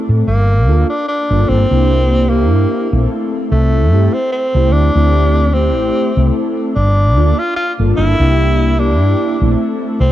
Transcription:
0.00 0.25 A3 medium
0.00 0.25 C4 medium
0.00 0.25 E4 medium
0.00 0.26 A4 loud
0.09 0.22 A2 medium
0.27 0.68 G1 loud
0.27 0.86 A#3 loud
0.67 0.83 D2 medium
0.67 0.88 A#3 medium
0.67 0.88 D4 medium
0.67 0.88 F4 medium
0.67 0.89 A4 loud
0.90 1.07 D4 loud
1.08 1.51 D4 loud
1.30 1.43 G1 medium
1.30 1.66 A#3 medium
1.30 1.66 D4 medium
1.30 1.66 F4 medium
1.30 1.66 A4 loud
1.49 1.64 G1 loud
1.49 2.31 C4 loud
1.71 2.52 C2 medium
1.71 2.25 A#3 medium
1.71 2.26 D4 medium
1.71 2.26 E4 medium
1.71 2.26 G4 loud
2.29 2.87 A#3 loud
2.29 3.11 A#3 medium
2.29 2.87 D4 medium
2.29 2.88 E4 medium
2.29 2.88 G4 loud
2.52 2.65 G2 medium
2.91 3.05 A#1 loud
2.91 3.87 A3 medium
2.91 3.88 C4 medium
2.91 3.88 E4 medium
2.91 3.89 A4 loud
3.52 3.92 C2 medium
3.52 4.15 A3 medium
3.92 4.07 G2 medium
3.92 4.12 A3 medium
3.92 4.12 C4 medium
3.92 4.13 E4 medium
3.92 4.13 G4 loud
4.14 4.32 C4 loud
4.33 4.74 C4 loud
4.54 4.73 C2 medium
4.54 4.90 A3 medium
4.54 4.90 C4 medium
4.54 4.90 E4 medium
4.54 4.91 G4 loud
4.73 4.89 D2 medium
4.73 5.56 D4 loud
4.94 5.76 D2 medium
4.94 5.49 A3 loud
4.94 5.50 C4 medium
4.94 5.50 E4 medium
4.94 5.50 G4 loud
5.53 6.11 A3 loud
5.53 6.11 C4 medium
5.53 6.35 C4 loud
5.53 6.12 E4 medium
5.53 6.12 G4 loud
5.76 5.89 A1 medium
6.16 6.30 C2 loud
6.16 6.73 A3 medium
6.16 6.74 C4 medium
6.16 6.74 E4 medium
6.16 6.74 A4 medium
6.76 7.17 G1 medium
6.76 7.40 D4 loud
7.16 7.32 D2 medium
7.16 7.36 A#3 medium
7.16 7.37 D4 medium
7.16 7.37 F4 medium
7.16 7.37 A4 loud
7.39 7.56 F4 loud
7.57 7.73 F4 loud
7.78 7.92 G1 medium
7.78 8.14 A#3 medium
7.78 8.14 D4 medium
7.78 8.15 F4 medium
7.78 8.15 A4 loud
7.97 8.13 G1 loud
7.97 8.81 E4 loud
8.19 9.01 C2 medium
8.19 8.74 A#3 medium
8.19 8.74 D4 medium
8.19 8.74 E4 medium
8.19 8.75 G4 loud
8.78 9.36 A#3 medium
8.78 9.36 D4 medium
8.78 9.60 D4 medium
8.78 9.36 E4 medium
8.78 9.37 G4 loud
9.01 9.14 G2 medium
9.40 9.54 A#1 loud
9.40 10.11 A3 medium
9.40 10.11 C4 medium
9.40 10.11 E4 medium
9.40 10.11 A4 loud
10.00 10.11 C2 medium
10.00 10.11 C4 loud

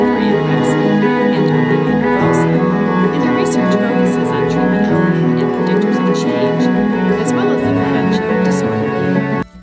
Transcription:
0.00 0.80 G#2 medium
0.00 2.21 G#3 medium
0.00 0.51 B3 medium
0.00 0.17 B3 medium
0.00 0.32 G#4 medium
0.00 2.20 G#4 medium
0.00 2.20 B4 medium
0.15 0.34 G#3 medium
0.15 0.33 A4 medium
0.32 0.52 D#3 medium
0.32 0.60 G#4 medium
0.51 0.69 B2 medium
0.51 0.78 B3 medium
0.67 0.83 D#3 medium
0.67 0.95 G#4 medium
0.83 1.12 D#3 medium
0.83 1.04 G#3 medium
1.02 1.19 B3 medium
1.02 1.29 G#4 medium
1.18 1.36 G#3 medium
1.18 1.46 B3 medium
1.35 1.52 D#3 medium
1.35 1.63 G#4 medium
1.51 1.70 B2 medium
1.51 1.70 A4 medium
1.68 1.86 D#3 medium
1.68 1.97 G#4 medium
1.85 2.04 G#3 medium
1.85 2.14 B3 medium
2.03 2.20 B3 medium
2.03 2.20 G#4 medium
2.20 3.51 E2 medium
2.20 2.39 B2 medium
2.20 4.87 G#3 medium
2.20 4.89 F#4 medium
2.20 4.87 B4 medium
2.37 2.56 E3 medium
2.37 2.64 G#4 medium
2.54 2.73 F#3 medium
2.54 2.81 B3 medium
2.71 2.88 G#3 medium
2.71 2.98 G#4 medium
2.87 3.05 F#3 medium
2.87 3.04 A4 medium
3.03 3.23 E3 medium
3.03 3.31 G#4 medium
3.21 3.39 B2 medium
3.21 3.48 B3 medium
3.38 3.54 E3 medium
3.38 3.65 G#4 medium
3.54 3.82 B2 medium
3.54 3.73 F#3 medium
3.71 3.90 G#3 medium
3.71 3.99 G#4 medium
3.88 4.08 F#3 medium
3.88 4.16 B3 medium
4.05 4.25 E3 medium
4.05 4.32 G#4 soft
4.22 4.42 B2 medium
4.22 4.39 A4 medium
4.38 4.57 E3 medium
4.38 4.66 G#4 soft
4.56 4.74 F#3 medium
4.56 4.83 B3 medium
4.71 4.89 G#3 medium
4.71 4.99 G#4 soft
4.89 6.20 E2 medium
4.89 5.09 F#3 medium
4.89 7.56 G#3 medium
4.89 9.43 F#4 medium
4.89 7.56 B4 medium
5.05 5.26 E3 medium
5.05 5.33 F#4 soft
5.23 5.43 B2 soft
5.23 5.50 B3 soft
5.40 5.59 E3 medium
5.40 5.67 G#4 medium
5.57 5.77 F#3 medium
5.57 5.74 A4 soft
5.74 5.94 G#3 medium
5.74 6.01 G#4 soft
5.91 6.09 F#3 medium
5.91 6.18 B3 soft
6.08 6.25 E3 medium
6.08 6.35 G#4 soft
6.24 6.52 B2 soft
6.24 6.43 B2 medium
6.41 6.60 E3 medium
6.41 6.69 G#4 soft
6.59 6.76 F#3 medium
6.59 6.86 B3 soft
6.74 6.93 G#3 medium
6.74 7.03 G#4 soft
6.91 7.10 F#3 medium
6.91 7.09 A4 soft
7.08 7.28 E3 soft
7.08 7.36 G#4 soft
7.26 7.45 B2 soft
7.26 7.53 B3 soft
7.43 7.60 E3 soft
7.43 7.60 G#4 soft
7.59 8.93 F#2 medium
7.59 7.81 A2 soft
7.59 9.43 A3 soft
7.59 9.43 C#5 soft
7.76 7.98 C#3 soft
7.76 8.04 A4 soft
7.94 8.15 F#3 soft
7.94 8.22 A3 soft
8.11 8.31 A3 soft
8.11 8.38 A4 soft
8.28 8.47 F#3 soft
8.28 8.45 B4 soft
8.45 8.64 C#3 soft
8.45 8.73 A4 soft
8.63 8.83 A2 soft
8.63 8.90 A3 soft
8.81 8.97 C#3 soft
8.81 9.08 A4 soft
8.97 9.25 C#3 soft
8.97 9.17 F#3 soft
9.15 9.33 A3 soft
9.15 9.43 A4 soft
9.32 9.43 F#3 soft
9.32 9.43 A3 soft

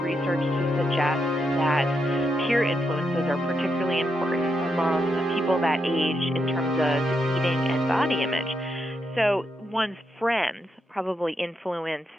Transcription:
0.00 2.82 C#3 medium
0.00 2.82 C#4 medium
0.00 0.73 D#4 medium
0.00 0.87 G4 medium
0.00 0.88 A#4 medium
0.00 4.12 C5 medium
0.32 3.80 F4 medium
0.71 6.06 D#5 medium
2.82 6.06 F3 medium
2.96 6.06 C4 medium
3.28 6.07 G4 medium
4.26 6.06 G#4 medium
6.07 9.22 C3 medium
6.13 9.28 C4 medium
6.19 9.34 G4 medium
6.25 9.40 A#4 medium
6.31 9.46 D#5 medium

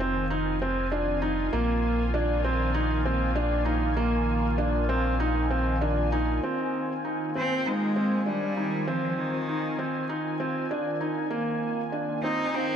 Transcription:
0.00 1.50 F1 medium
0.00 12.76 D#3 medium
0.00 2.65 C4 medium
0.00 0.24 C4 medium
0.00 12.76 F4 medium
0.00 12.76 G#5 medium
0.30 0.55 D#4 medium
0.62 0.86 C4 medium
0.92 1.16 D4 medium
1.22 1.46 D#4 medium
1.53 6.40 A#1 medium
1.53 2.01 A#3 medium
1.66 8.38 A#3 medium
2.14 2.38 D4 medium
2.44 2.69 C4 medium
2.74 2.99 D#4 medium
3.05 3.30 C4 medium
3.36 3.60 D4 medium
3.65 3.90 D#4 medium
3.97 4.46 A#3 medium
4.58 4.83 D4 medium
4.89 5.14 C4 medium
5.20 5.44 D#4 medium
5.50 5.75 C4 medium
5.81 6.06 D4 medium
6.12 6.37 D#4 medium
6.43 6.92 C4 medium
6.66 12.32 C4 medium
7.05 7.29 D#4 medium
7.35 7.59 C4 medium
7.35 7.69 C4 medium
7.66 8.29 G#3 medium
7.66 7.90 D#4 medium
7.96 8.20 C4 medium
8.26 8.89 G3 medium
8.26 8.51 D4 medium
8.57 8.81 D#4 medium
8.87 9.20 F3 medium
8.87 9.36 C4 medium
9.18 10.10 D#3 medium
9.49 9.73 D#4 medium
9.79 10.03 C4 medium
10.09 10.34 D#4 medium
10.40 10.65 C4 medium
10.71 10.95 D4 medium
11.01 11.25 D#4 medium
11.30 11.80 A#3 medium
11.41 12.76 A#3 medium
11.92 12.17 D4 medium
12.23 12.48 C4 medium
12.23 12.56 D#4 medium
12.54 12.76 C4 medium
12.54 12.76 D#4 medium

